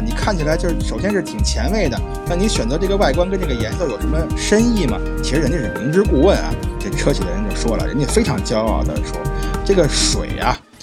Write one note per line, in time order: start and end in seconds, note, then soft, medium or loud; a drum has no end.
0.00 1.02 F1 medium
0.00 0.64 G#3 medium
0.00 0.65 C4 medium
0.00 0.10 D#4 medium
0.00 0.66 D#4 medium
0.00 2.09 G#4 loud
0.00 0.16 C5 medium
0.00 0.55 D#5 medium
0.00 1.01 F5 medium
0.10 0.69 D#4 loud
0.10 closed hi-hat soft
0.10 shaker soft
0.22 kick loud
0.22 cross-stick medium
0.22 closed hi-hat soft
0.22 low conga medium
0.22 shaker soft
0.40 2.38 C5 loud
0.40 claves medium
0.52 high conga medium
0.52 shaker medium
0.68 1.23 G#3 medium
0.68 1.23 C4 medium
0.68 1.26 D#4 medium
0.68 1.24 D#4 loud
0.68 closed hi-hat soft
0.68 high bongo soft
0.68 shaker soft
0.80 kick loud
0.80 closed hi-hat soft
0.80 shaker soft
0.98 2.76 D#5 medium
0.98 low conga medium
1.10 cross-stick medium
1.10 claves medium
1.10 shaker medium
1.27 1.85 D#4 medium
1.27 closed hi-hat soft
1.27 high bongo soft
1.27 shaker soft
1.39 1.70 C2 loud
1.39 kick loud
1.39 closed hi-hat soft
1.39 high conga medium
1.39 shaker soft
1.56 3.23 F5 medium
1.66 1.88 D#1 loud
1.66 2.97 G3 medium
1.66 2.98 A#3 medium
1.66 shaker medium
1.70 2.99 C4 medium
1.85 1.97 D#4 medium
1.85 high bongo soft
1.85 high conga medium
1.85 low conga medium
1.85 claves medium
1.85 shaker soft
1.97 2.17 F1 medium
1.97 10.55 D#3 medium
1.97 2.55 D#4 medium
1.97 2.03 G#4 medium
1.97 kick loud
1.97 closed hi-hat soft
1.97 shaker soft
2.02 2.57 G4 loud
2.15 closed hi-hat soft
2.26 3.45 F1 medium
2.26 10.55 F4 medium
2.26 4.38 A#4 medium
2.26 closed hi-hat soft
2.26 high conga medium
2.26 shaker medium
2.43 10.55 A#3 medium
2.43 closed hi-hat soft
2.43 claves medium
2.43 shaker soft
2.55 3.13 D#4 loud
2.55 3.15 G#4 medium
2.55 2.60 A#4 medium
2.55 kick loud
2.55 cross-stick medium
2.55 closed hi-hat medium
2.55 shaker soft
2.76 10.55 G3 medium
2.84 4.63 D#5 medium
2.84 shaker medium
3.01 3.11 G3 medium
3.01 3.11 A#3 medium
3.01 3.12 D#4 loud
3.01 closed hi-hat soft
3.01 shaker soft
3.13 3.72 D#4 loud
3.13 3.72 A#4 medium
3.13 kick loud
3.13 closed hi-hat medium
3.13 claves medium
3.13 shaker soft
3.42 3.54 A#1 medium
3.42 4.98 G5 medium
3.42 cross-stick medium
3.42 high bongo medium
3.42 shaker medium
3.60 closed hi-hat soft
3.60 low conga loud
3.60 shaker soft
3.71 4.30 D#4 medium
3.71 4.29 G4 medium
3.71 kick loud
3.71 closed hi-hat medium
3.71 shaker soft
3.90 claves medium
3.99 4.21 A#1 medium
3.99 5.30 G3 medium
3.99 5.31 A#3 medium
3.99 5.32 D#4 loud
3.99 5.41 A#5 medium
3.99 shaker medium
4.19 high conga medium
4.19 shaker soft
4.29 4.50 F1 loud
4.29 4.76 D#4 medium
4.29 4.40 G4 loud
4.29 kick loud
4.29 closed hi-hat soft
4.29 shaker soft
4.40 4.89 G#4 loud
4.48 6.60 A#4 loud
4.48 closed hi-hat soft
4.59 5.68 F1 medium
4.59 closed hi-hat soft
4.59 high conga medium
4.59 claves medium
4.59 shaker medium
4.77 5.35 D#4 loud
4.77 closed hi-hat soft
4.77 shaker soft
4.88 5.45 A#4 loud
4.88 kick loud
4.88 cross-stick medium
4.88 closed hi-hat medium
4.88 low conga medium
4.88 shaker soft
5.06 6.84 D#5 loud
5.17 high conga medium
5.17 shaker medium
5.34 5.89 G3 medium
5.34 5.89 A#3 medium
5.34 5.93 D#4 medium
5.34 5.90 D#4 loud
5.34 closed hi-hat soft
5.34 high bongo soft
5.34 claves medium
5.34 shaker soft
5.46 6.06 C5 loud
5.46 kick loud
5.46 closed hi-hat medium
5.46 shaker soft
5.64 7.20 G5 medium
5.64 low conga medium
5.76 cross-stick medium
5.76 shaker medium
5.93 6.51 D#4 medium
5.93 closed hi-hat soft
5.93 high bongo soft
5.93 shaker soft
6.04 6.36 C2 loud
6.04 6.64 D#4 loud
6.04 kick loud
6.04 closed hi-hat medium
6.04 high conga medium
6.04 claves medium
6.04 shaker soft
6.23 7.63 A#5 medium
6.34 6.54 D#1 loud
6.34 shaker medium
6.51 6.63 D#4 medium
6.51 high bongo medium
6.51 high conga medium
6.51 low conga medium
6.51 shaker soft
6.62 6.83 F1 loud
6.62 7.21 D#4 medium
6.62 7.22 F4 loud
6.62 kick loud
6.62 closed hi-hat medium
6.62 shaker soft
6.81 closed hi-hat soft
6.81 claves medium
6.92 8.11 F1 medium
6.92 9.05 A#4 medium
6.92 closed hi-hat soft
6.92 high conga medium
6.92 shaker medium
7.10 closed hi-hat soft
7.10 shaker soft
7.21 7.79 D#4 loud
7.21 7.81 G4 loud
7.21 kick loud
7.21 cross-stick medium
7.21 closed hi-hat medium
7.21 shaker soft
7.50 9.29 D#5 medium
7.50 claves medium
7.50 shaker medium
7.67 7.77 G3 medium
7.67 7.77 A#3 medium
7.67 7.78 D#4 loud
7.67 closed hi-hat soft
7.67 shaker soft
7.79 8.38 D#4 loud
7.79 8.10 A#4 loud
7.79 kick loud
7.79 closed hi-hat medium
7.79 shaker soft
8.08 8.19 A#1 medium
8.08 8.39 G#4 medium
8.08 9.64 G5 medium
8.08 cross-stick medium
8.08 high bongo medium
8.08 shaker medium
8.26 closed hi-hat soft
8.26 low conga medium
8.26 claves medium
8.26 shaker soft
8.38 8.96 D#4 loud
8.38 8.67 G4 medium
8.38 kick loud
8.38 closed hi-hat medium
8.38 shaker soft
8.65 8.87 A#1 medium
8.65 9.96 G3 medium
8.65 9.97 A#3 medium
8.65 9.98 D#4 loud
8.65 10.07 A#5 medium
8.65 shaker medium
8.85 high conga medium
8.85 shaker soft
8.95 9.16 F1 loud
8.95 9.42 D#4 medium
8.95 10.55 G4 loud
8.95 9.00 G#4 loud
8.95 kick loud
8.95 closed hi-hat medium
8.95 claves medium
8.95 shaker soft
9.13 10.55 A#4 loud
9.13 closed hi-hat soft
9.25 10.35 F1 medium
9.25 closed hi-hat soft
9.25 high conga medium
9.25 shaker medium
9.43 10.00 D#4 loud
9.43 closed hi-hat soft
9.43 shaker soft
9.54 kick loud
9.54 cross-stick medium
9.54 closed hi-hat medium
9.54 low conga medium
9.54 shaker soft
9.72 10.55 D#5 loud
9.72 claves medium
9.83 closed hi-hat soft
9.83 high conga medium
9.83 shaker medium
10.00 10.55 G3 medium
10.00 10.55 A#3 medium
10.00 10.55 D#4 medium
10.00 10.55 D#4 loud
10.00 closed hi-hat soft
10.00 high bongo soft
10.00 shaker soft
10.13 kick loud
10.13 closed hi-hat medium
10.13 shaker soft
10.30 10.55 G5 loud
10.30 low conga loud
10.42 10.55 F1 loud
10.42 cross-stick medium
10.42 closed hi-hat soft
10.42 claves medium
10.42 shaker medium